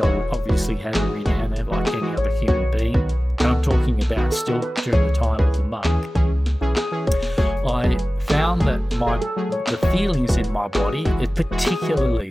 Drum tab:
HH |x-x-x-x-x-x-x-x-|x-x-x-x-x-x-x-x-|x-x-x-x-x-x-x-x-|x-x-x-x-x-x-x-x-|
CP |------x-----x---|------x--------x|------x-----x---|------x--------x|
SD |------o-----o---|------o---o----o|------o---o-o--o|------o---o----o|
BD |o--o----o-------|o--o----o-------|o--o----o-----o-|o--o----o-------|

HH |x-x-x-x-x-x-x-x-|
CP |------x-----x---|
SD |------o-----o---|
BD |o--o----o-------|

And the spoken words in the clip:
I would obviously have every now and then like any other human being. And I'm talking about still during the time of the monk I found that my the feelings in my body, particularly